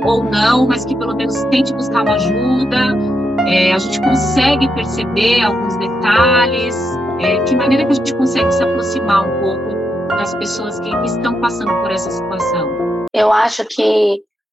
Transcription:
X:1
M:3/4
L:1/16
Q:1/4=85
K:A
V:1 name="Grand piano"
a6 z2 c4 | [K:Bbm] e8 f4 | g6 z2 B4 | c6 e2 d4 |
d4 c4 [fc'f']4 | [ee']4 [dbd']4 [cc']4 |]
V:2 name="Grand piano"
C,, E C A, C, E C A,2 E C A, | [K:Bbm] D,, F D A, A,, F D A,2 F D A, | E,, G B, G, B,, G B, G,2 G B, G, | F,, F =A, F, C, F A, F, B,, F B, F, |
F,, F =A, F, C, F A, F,2 F A, F, | [B,,,B,,]2 [F,B,F]4 [F,B,F]4 [F,B,F]2 |]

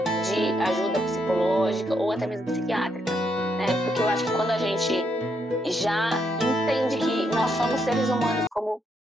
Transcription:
X:1
M:7/8
L:1/16
Q:1/4=99
K:none
V:1 name="Bouzouki"
A4 G2 A6 z2 | z6 B4 c2 B2 | A8- A2 z2 G2 | A4 E2 G/2 G/2 G/2 G/2 G/2 G/2 G/2 z/2 ^F2 F2 |]
V:2 name="Violin"
E4 E2 E6 z2 | z6 ^F4 F2 G2 | E8- E2 z2 E2 | E4 C2 E4 C2 ^D2 |]
V:3 name="Nylon-string guitar"
A,,2 [A,CE]2 [A,CE]2 E,,2 [A,CE]2 A,,2 [A,CE]2 | B,,2 [^F,B,^D]2 [F,B,D]2 ^F,,2 [F,D]2 B,,2 [^D,B,D]2 | E,2 [B,EB]2 [B,E]2 B,,2 [B,EB]2 E,2 [^G,B,E]2 | A,,2 [A,CE]2 [A,CE]2 E,,2 [A,CE]2 A,,2 [E,A,C]2 |]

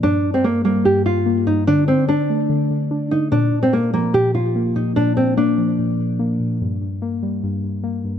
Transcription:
X:1
M:4/4
L:1/16
Q:1/4=146
K:Gm
V:1 name="Nylon-string guitar"
D3 C B,2 B,2 G2 F4 E2 | D2 C2 D8- D2 E2 | D3 C B,2 B,2 G2 F4 E2 | D2 C2 D12 |
z16 |]
V:2 name="Synth keys" clef=bass
G,,2 G,,2 B,2 G,2 G,,2 G,,2 B,2 G,,2 | D,4 D2 A,2 D,2 D,2 D2 D,2 | B,,2 B,,2 B,2 F,2 B,,2 B,,2 B,2 B,,2 | B,,2 B,,2 B,2 F,2 B,,2 B,,2 B,2 B,,2 |
G,,2 G,,2 B,2 G,2 G,,2 G,,2 B,2 G,,2 |]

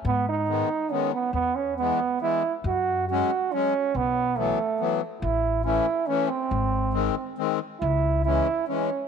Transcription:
X:1
M:3/4
L:1/16
Q:"Swing" 1/4=139
K:G#phr
V:1 name="Trombone"
B,2 D6 C2 B,2 | B,2 C2 B,4 E3 z | F4 F4 C4 | B,4 A,6 z2 |
E4 E4 C2 ^B,2- | ^B,8 z4 | E4 E4 C4 |]
V:2 name="Accordion" clef=bass
z4 [D,G,B,]2 z2 [D,G,B,]2 z2 | z4 [E,G,B,]2 z2 [E,G,B,]2 z2 | z4 [F,G,C]2 z2 [F,G,C]2 z2 | z4 [E,F,B,]2 z2 [E,F,B,]2 z2 |
z4 [E,A,C]2 z2 [E,A,C]2 z2 | z4 [D,G,^B,]2 z2 [D,G,B,]2 z2 | z4 [E,G,C]2 z2 [E,G,C]2 z2 |]
V:3 name="Upright bass" clef=bass
G,,8 z4 | E,,8 z4 | F,,8 z4 | B,,,8 z4 |
A,,,8 z4 | G,,,8 z4 | C,,8 z4 |]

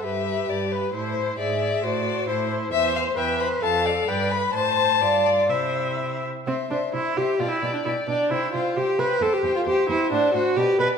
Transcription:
X:1
M:2/4
L:1/16
Q:1/4=132
K:Ador
V:1 name="Violin"
e4 d2 B2 | c4 e4 | d4 c2 z2 | [K:C] e2 f2 g2 b2 |
a2 f2 g2 b2 | a6 d2 | c6 z2 | e2 e2 e2 e2 |
g2 g2 g2 g2 | g2 g2 g2 g2 | g2 g2 g2 g2 | [K:Dmix] f2 f2 d2 d2 |]
V:2 name="Violin"
B2 B2 B2 B2 | c2 c2 d2 d2 | c2 c2 c2 c2 | [K:C] e2 c2 e2 c2 |
f2 d2 d2 B2 | c4 F4 | E6 z2 | c2 c2 c2 c2 |
d2 d2 d2 d2 | c2 c2 c2 c2 | c2 c2 c2 c2 | [K:Dmix] c2 c2 B2 B2 |]
V:3 name="Viola"
G8 | E4 ^G4 | F4 E4 | [K:C] c4 B4 |
A4 B4 | c4 d4 | e6 z2 | C2 D2 E2 G2 |
F E2 D E2 D2 | E2 F2 G2 B2 | A G2 F G2 E2 | [K:Dmix] D2 F2 G2 B2 |]
V:4 name="Cello" clef=bass
G,,4 G,,4 | A,,4 ^G,,4 | A,,4 A,,4 | [K:C] E,,4 E,,4 |
F,,4 G,,4 | A,,4 G,,4 | C,6 z2 | C,2 C,2 C,2 C,2 |
B,,2 B,,2 B,,2 B,,2 | C,2 C,2 C,2 C,2 | E,,2 E,,2 E,,2 E,,2 | [K:Dmix] A,,2 A,,2 B,,2 B,,2 |]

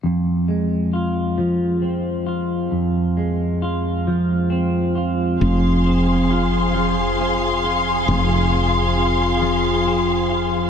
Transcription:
X:1
M:6/8
L:1/8
Q:3/8=45
K:Fm
V:1 name="String section"
z6 | z6 | [Afc']6- | [Afc']6 |]
V:2 name="Clean electric guitar"
F,, A, F F, C F | F,, A, F F, C F | F,, C F F, C F | F,, C F F, C F |]
V:3 name="Fretless electric bass" clef=bass
z6 | z6 | F,,,6 | F,,,6 |]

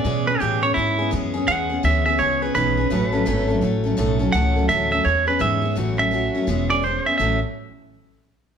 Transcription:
X:1
M:4/4
L:1/8
Q:"Swing" 1/4=168
K:A
V:1 name="Clean electric guitar"
d B =G c E2 z2 | f2 e e c B B2- | B4 z4 | f2 e e c B e2 |
z e4 d =c e | e z6 z |]
V:2 name="Steel-string acoustic guitar"
[E,G,B,CG] [B,CG] [E,G,B,CG] [B,CG] [G,B,CG] [B,CG] [E,G,B,CG] [B,CG] | [E,G,B,CG] [B,CG] [E,G,B,CG] [B,CG] [G,B,CG] [B,CG] [E,G,B,CG] [B,CG] | [A,,E,F,A,CA] [F,A,CA] [A,,E,F,A,CA] [F,A,CA] [F,A,CA] [F,A,CA] [A,,E,F,A,CA] [F,A,CA] | [A,,E,F,A,CA] [F,A,CA] [A,,E,F,A,CA] [F,A,CA] [G,B,CG] [B,CG] [E,G,B,CG] [B,CG] |
[A,,E,F,A,CF] [F,A,CF] [F,A,CF] [F,A,CF] [E,G,B,CG] [B,CG] [G,B,CG] [B,CG] | [A,,E,F,A,CA] z6 z |]
V:3 name="Upright bass" clef=bass
B,,2 A,,2 G,,2 F,,2 | E,,2 D,,2 C,,2 B,,,2 | A,,,2 G,,,2 A,,,2 B,,,2 | C,,2 D,,2 E,,2 G,,2 |
A,,,4 E,,,4 | A,,, z6 z |]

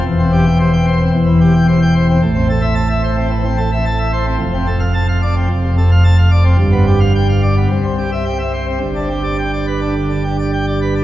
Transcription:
X:1
M:4/4
L:1/16
Q:1/4=110
K:Cmix
V:1 name="Pipe organ"
E,, C G g c g c C E,, E, G g c g c C | [K:Gmix] A,, C A e a e c C E, C A e a e c C | F,, C A f a f d C F,, C, A f a f d C | G,, B, G f g f d B, C, C G e g e c C |
G,, D G d g d B D D, D G d g d B D |]
V:2 name="Pipe organ" clef=bass
E,,,8 E,,,8 | [K:Gmix] A,,,16 | F,,,8 F,,,8 | G,,,8 C,,8 |
G,,,16 |]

